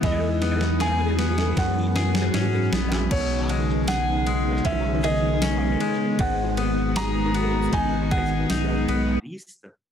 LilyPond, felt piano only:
\new Staff \with { instrumentName = "Felt piano" } { \time 4/4 \key b \major \tempo 4 = 78 dis''4 gis''4 fis''4. r8 | cis''4 fis''4 e''8 dis''4 r8 | fis''4 ais''4 gis''8 fis''4 r8 | }